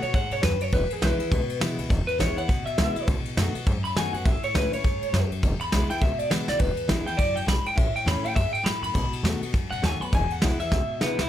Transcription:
Already playing: B2
0.02 B3 F#4 C#5, muted upright bass stroke, ride
0.14 G#2 F#5, kick, ride
0.31 B2 C#5, ride
0.43 D#2 F#2 B4, snare, ride
0.61 C#5, muted upright bass stroke, ride
0.72 E1 E2 B4, kick, ride
0.90 G#4, ride
1.02 B1 E3 G#3 B3 E4 B4, snare, ride
1.19 B3 E4, ride
1.32 C#2 B2, kick, ride
1.50 ride
1.60 C#2 E3 G#3 B3 E4, snare, ride
1.77 C#2 B3 E4, ride
1.89 E1 E2, kick, ride
2.07 B4, ride
2.18 A1 E3 G#3 B3 E4 C#5, snare, ride
2.37 B3 E4 F#5, muted upright bass stroke, ride
2.48 C#2 B2, kick, ride
2.66 E2 E5, ride
2.78 C#2 E3 G#3 B3 E4, snare, ride
2.95 B3 E4, muted upright bass stroke, ride
3.07 B1 B2, kick, ride
3.25 muted upright bass stroke, ride
3.37 F#2 D#3 A3 B3 F#4, snare, ride
3.54 B3 F#4, muted upright bass stroke, ride
3.66 F#2 G#2, kick, ride
3.84 B5, muted upright bass stroke, ride
3.96 A2 D#3 A3 B3 F#4 G#5, snare, ride
4.13 G#2 B3 F#4 F#5, ride
4.25 A1 A2 E5, kick, ride
4.42 C#5, muted upright bass stroke, ride
4.54 C#2 E3 A3 C#4 E4 B4, snare, ride
4.73 C#4 E4 C#5, ride
4.84 F#2 G#2, kick, ride
5.02 A2, ride
5.13 F#2, snare, ride
5.31 muted upright bass stroke, ride
5.43 E1 E2, kick, ride
5.60 B5, muted upright bass stroke, ride
5.72 B1 E3 G#3 B3 E4, snare, ride
5.90 B3 E4 G5, ride
6.01 C#2 B2 E5, kick, ride
6.19 D5, muted upright bass stroke, ride
6.30 C#2 E3 G#3 B3 E4 E5, snare, ride
6.48 C#2 B3 E4 D5, snare
6.59 E1 E2 B4, kick, ride
6.77 ride
6.88 A1 E3 G#3 B3 E4, snare, ride
7.05 B3 E4 G5, muted upright bass stroke, ride
7.17 C#2 F#2 D5, kick, ride
7.36 E2 G5, ride
7.46 B1 G#2 B5, snare, ride
7.66 G5, muted upright bass stroke, ride
7.76 A1 A2 E5, kick, ride
7.94 G5, muted upright bass stroke, ride
8.05 E2 E3 A3 C#4 E4 B5, snare, ride
8.23 C#4 E4 G5, muted upright bass stroke, ride
8.34 F#2 G#2 E5, kick, ride
8.53 G5, muted upright bass stroke, ride
8.63 F#2 A2 B5, snare, ride
8.82 F#2 B5, ride
8.94 B1 B2, kick, ride
9.13 ride
9.23 E2 D#3 A3 B3 F#4, snare, ride
9.41 B3 F#4, muted upright bass stroke, ride
9.53 F#2 G#2, kick, ride
9.71 B2 F#5, ride
9.82 D#2 D#3 A3 B3 F#4 G#5, snare, ride
10.00 B3 F#4 B5, muted upright bass stroke, ride
10.13 E1 E2 G#5, kick, ride
10.30 F#5, ride
10.42 B1 E3 G#3 B3 E4, snare, ride
10.59 B3 E4 E5, muted upright bass stroke, ride
10.72 C#2 B2, kick, snare
11.00 C#2 E3 G#3 B3 E4, snare
11.18 C#2 B3 E4, snare

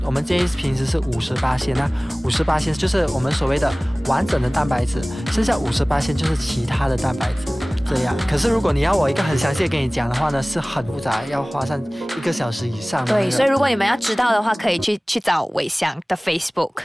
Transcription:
Already playing: D#4 F#4 G#4 C#5
0.05 A#3, maracas
0.15 A#3, djembe slap, maracas
0.29 D#4 F#4 G#4 C5, djembe bass, maracas
0.40 G#1, kick, clap, maracas
0.53 C#4, maracas
0.63 G#1 G#3, djembe tone, maracas
0.78 C#2, maracas
0.88 F3, kick, maracas
1.02 F3, djembe tone, maracas
1.12 D#2 G#4, maracas
1.27 G#2 A#4, djembe tone, maracas
1.37 A#3, kick, clap, maracas
1.51 D#4, djembe tone, maracas
1.61 A#1 F4 G#4 A#4 C#5, djembe slap, maracas
1.76 D#4, clap, djembe tone, maracas
1.85 G#3 A#3 C#4 F4 A#4, kick, mid tom, maracas
2.00 A#3, maracas
2.10 A#3, open hi-hat, djembe slap, maracas
2.24 djembe bass, maracas
2.35 A#1, kick, clap, maracas
2.49 C#4, maracas
2.59 A#1 G#3, open hi-hat, djembe tone, maracas
2.73 C#2, maracas
2.83 G#1 F3, kick, djembe tone, maracas
2.98 F3, maracas
3.07 F1 F4 G#4 A#4 C#5, mid tom, open hi-hat, djembe tone, maracas
3.22 maracas
3.32 kick, clap, maracas
3.47 C#4, maracas
3.56 A#1 F4 G#4 A#4 C#5, open hi-hat, maracas
3.71 clap, djembe slap, djembe bass, maracas
3.81 A#3, kick, mid tom, maracas
3.96 A#3, maracas
4.05 A#3, open hi-hat, djembe slap, maracas
4.20 F4 G#4 A#4 C5, djembe bass, maracas
4.30 A#1, kick, clap, maracas
4.44 C#4, maracas
4.54 A#1 G#3, open hi-hat, djembe tone, maracas
4.69 C#2, maracas
4.78 F3, kick, mid tom, maracas
4.93 F3, maracas
5.03 F2 F4, open hi-hat, maracas
5.18 A#2, djembe tone, maracas
5.27 kick, clap, maracas
5.42 C#4, djembe tone, maracas
5.52 C2 D#4 F#4 C5 D#5, open hi-hat, djembe slap, maracas
5.66 clap, djembe tone, maracas
5.76 A#3 C4 D#4 C5, kick, mid tom, maracas
5.91 A#3, maracas
6.00 A#3, open hi-hat, djembe slap, maracas
6.15 djembe bass, maracas
6.25 C2, kick, clap, maracas
6.39 C4, maracas
6.49 C2 G#3, open hi-hat, djembe tone, maracas
6.64 D#2, maracas
6.73 A#1 F3, kick, djembe tone, maracas
6.88 F3, maracas
6.98 F#1 D#4 F4 F#4 C5 D#5, mid tom, open hi-hat, djembe tone, maracas
7.13 maracas
7.22 kick, clap, maracas
7.37 C4, maracas
7.46 C2 D#4 F#4 G#4 C#5, open hi-hat, maracas
7.61 clap, djembe slap, djembe bass, maracas
7.71 G#3 A#3 C#5, kick, mid tom, maracas
7.86 A#3, maracas
7.96 A#3, open hi-hat, djembe slap, maracas
8.10 D#4 F#4 G#4 C5, djembe bass, maracas
8.20 G#1, kick, clap, maracas
8.34 C#4, maracas
8.43 G#1 G#3, open hi-hat, djembe tone, maracas
8.59 C#2, maracas
8.69 F3, kick, mid tom, maracas
8.83 F3, djembe tone, maracas
8.93 D#2 F4, open hi-hat, high tom, maracas
9.07 G#2 D#4 F#4 G#4 C#5, djembe tone, maracas
9.17 clap, mid tom, maracas
9.32 D#2 C#4 D#4 F#4 G#4 C#5, mid tom, djembe tone, maracas
9.41 G#2 F4 G#4 A#4 C5, mid tom, open hi-hat, djembe slap, maracas
9.56 D#2, clap, mid tom, djembe tone, maracas
9.66 A#3 F4 G#4 C#5, closed hi-hat, mid tom, sub drop
9.81 A#3
9.91 A#3
10.15 clap, closed hi-hat
10.30 C#4, closed hi-hat
10.39 G#3
10.64 F3, closed hi-hat
10.78 F3
10.88 F4 G#4 A#4 C#5, mid tom
11.03 closed hi-hat
11.12 clap, closed hi-hat
11.27 C#4, closed hi-hat
11.37 F4 G#4 A#4 C#5
11.51 closed hi-hat
11.61 A#3 A#4, closed hi-hat, mid tom
11.76 A#3
11.86 A#3
12.00 F4 G#4 A#4 C5
12.10 clap, closed hi-hat
12.25 C#4, closed hi-hat
12.34 G#3
12.59 F3, closed hi-hat, mid tom
12.73 F3
12.83 F4
12.98 clap, closed hi-hat
13.08 clap, closed hi-hat
13.22 C#4, closed hi-hat
13.32 D#4 F#4 C5 D#5
13.47 closed hi-hat
13.56 A#3 C4 D#4 D#5, closed hi-hat, mid tom
13.71 A#3
13.81 A#3
14.05 clap, closed hi-hat
14.20 C4, closed hi-hat
14.29 G#3
14.54 F3, closed hi-hat
14.68 F3
14.78 D#4 F4 F#4 C5 D#5, mid tom

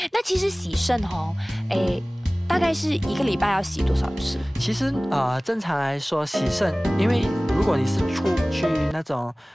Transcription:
0.35 F2, ride
0.73 E2, snare, hi-hat pedal, ride
0.98 kick, ride
1.11 G2, ride
1.49 A2, hi-hat pedal, ride
1.74 G3 C4 F4 A4, ride
1.87 A#2, ride
2.25 F2, hi-hat pedal, ride
2.52 G3 C4 F4 A4
2.64 G2, ride
3.02 D2 G3 C4 F4 C5, hi-hat pedal, ride
3.27 ride
3.40 D#2, ride
3.78 C2 G3 C4 F4 A4, hi-hat pedal, ride
4.04 muted upright bass stroke, ride
4.17 C#2, ride
4.55 A#1, hi-hat pedal, ride
4.94 G3 C4 F4 A4
6.34 G3 C4 F4 A4 C5 D#5
6.46 F2, ride
6.73 D5
6.85 G2 F3 A#3 C4 D#4 G4, hi-hat pedal, ride
7.10 ride
7.23 A2 C4 D#4 A4, ride
7.49 C4 D#4 G4, kick, ride
7.61 G2, hi-hat pedal
7.87 ride
7.99 F2 C4 D#4 A4, ride
8.24 C5, snare
8.37 D#2 A#3 D#4 A4 C5 D5, hi-hat pedal, ride
8.63 A4 C5 D#5, ride
8.75 D2, ride

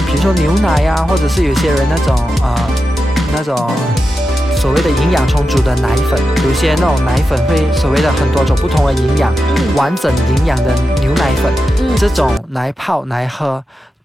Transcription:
0.08 C2 G3 C4 D4 E4 C5 C6
0.17 C2 G3 C4 D4 E4 A4 A5, closed hi-hat
0.37 C2 G3 C4 D4 E4 C5 C6, closed hi-hat
0.48 C2 G3 C4 D4 E4 D5 D6
0.57 closed hi-hat
0.68 C2 G3 C4 D4 E4 C5 C6
0.77 C2 B5, kick, closed hi-hat
0.97 closed hi-hat
1.08 C2 A3 C4 D4 G4 D5 D6
1.17 closed hi-hat
1.37 C2 A3 C4 D4 G4 B4 B5, kick, closed hi-hat
1.57 snare, closed hi-hat
1.68 C2 A3 C4 D4 G4 C5 C6
1.77 C2 A3 C4 D4 G4 A4 A5, closed hi-hat
1.97 C2 A3 C4 D4 G4 C5 C6, closed hi-hat
2.08 C2 D4 G4 D5 D6, kick
2.17 closed hi-hat
2.28 C2 A3 C4 D4 G4 C5 C6
2.37 C2 A3 C4 D4 G4 B4 B5, kick, closed hi-hat
2.57 snare, closed hi-hat
2.68 C2 A3 C4 D4 G4 D5 D6
2.77 closed hi-hat
2.97 C2 A3 C4 D4 G4 B4 B5, closed hi-hat
3.17 snare, closed hi-hat
3.28 C2 A3 C4 D4 G4 C5 C6
3.37 closed hi-hat
3.57 closed hi-hat, high tom
3.68 A3 C4 D4 G4 B4 B5, high tom
3.77 A3 C4 D4 G4 A4 A5, open hi-hat, mid tom
3.88 mid tom
3.95 C2 G3 B3 C4 D4 E4 B4 B5, kick, closed hi-hat, ride, crash
3.99 G4
4.17 D5, closed hi-hat
4.28 C2 G3 C4 D4 E4 D5 D6
4.37 closed hi-hat
4.49 D5
4.56 C2 G3 B3 C4 D4 E4 B4 B5, kick, closed hi-hat
4.69 A4
4.77 snare, closed hi-hat
4.88 C2 G3 C4 D4 E4 C5 C6
4.96 C2 G3 B3 C4 D4 E4 G4 A4 B4 A5, closed hi-hat
5.06 B3 D4 E4 B4
5.17 C2 G3 C4 D4 E4 C5 C6, closed hi-hat
5.28 C2 C4 A4 D6, kick
5.37 A4, closed hi-hat
5.48 C2 G3 C4 D4 E4 C5 C6
5.55 C2 G3 B3 C4 D4 E4 G4 B4 B5, kick, closed hi-hat, ride
5.77 G4, closed hi-hat
5.88 C2 G3 C4 D4 E4 D5 D6
5.97 closed hi-hat
6.09 A4
6.16 C2 G3 B3 C4 D4 E4 B4 B5, closed hi-hat
6.29 A4
6.37 snare, closed hi-hat
6.48 C2 G3 C4 D4 E4 C5 C6
6.56 C2 G3 B3 C4 D4 E4 A4 B4 A5, closed hi-hat
6.66 B3 D4 E4
6.70 B4
6.77 C2 G3 C4 D4 E4 C5 C6, closed hi-hat
6.88 C2 G3 C4 D4 E4 D5 D6
6.97 closed hi-hat
7.08 C2 G3 C4 D4 E4 C5 C6
7.15 D2 G3 B3 C4 D4 E4 G4 B4 B5, kick, closed hi-hat, ride
7.37 D5, closed hi-hat
7.48 D2 G3 C4 D4 E4 D5 D6
7.57 closed hi-hat
7.69 D5
7.76 D2 G3 B3 C4 D4 E4 B4 B5, kick, closed hi-hat
7.89 A4
7.97 snare, closed hi-hat
8.08 D2 G3 C4 D4 E4 C5 C6
8.16 D2 G3 B3 C4 D4 E4 G4 A4 B4 A5, closed hi-hat
8.26 B3 C4 E4 B4
8.37 D2 G3 C4 D4 E4 C5 C6, closed hi-hat
8.48 D2 D6, kick
8.57 A4, closed hi-hat
8.68 D2 G3 C4 D4 E4 C5 C6
8.75 D2 B3 C4 D4 E4 G4 B4 B5, kick, closed hi-hat, ride
8.88 G4
8.97 G4, closed hi-hat
9.08 D2 G3 C4 D4 E4 G4 D5 D6
9.17 closed hi-hat
9.36 D2 G3 B3 C4 D4 E4 B4 B5, closed hi-hat
9.48 G4
9.57 snare, closed hi-hat
9.68 D2 G3 C4 D4 E4 C5 C6
9.76 B3 C4 E4 B4, closed hi-hat
9.86 B3 C4 E4
9.90 B4
9.97 closed hi-hat
10.08 D2 G3 C4 D4 E4 B4 B5
10.17 D2 G3 C4 D4 E4 A4 A5, closed hi-hat
10.35 C2 G3 B3 C4 D4 E4 B4 B5, kick, closed hi-hat, ride
10.39 G4
10.57 D5, closed hi-hat
10.68 C2 G3 C4 D4 E4 D5 D6
10.77 closed hi-hat
10.88 D5
10.96 C2 G3 B3 C4 D4 E4 B4 B5, kick, closed hi-hat
11.08 A4
11.17 snare, closed hi-hat
11.28 C2 G3 C4 D4 E4 C5 C6
11.36 C2 G3 B3 C4 D4 E4 G4 A4 B4 A5, closed hi-hat
11.46 B3 D4 E4 B4
11.57 C2 G3 C4 D4 E4 C5 C6, closed hi-hat
11.68 C2 G3 D4 E4 A4 D5 D6, kick
11.77 A4, closed hi-hat
11.88 C2 G3 C4 D4 E4 C5 C6
11.95 C2 B3 D4 E4 G4 B5, kick, closed hi-hat, ride
12.17 G4, closed hi-hat
12.28 C2 G3 C4 D4 E4 D5 D6

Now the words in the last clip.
比如说牛奶呀，或者是有些人那种呃那种。所谓的营养充足的奶粉，有些那种奶粉会所谓的很多种不同的营养，完整营养的牛奶粉，这种来泡来喝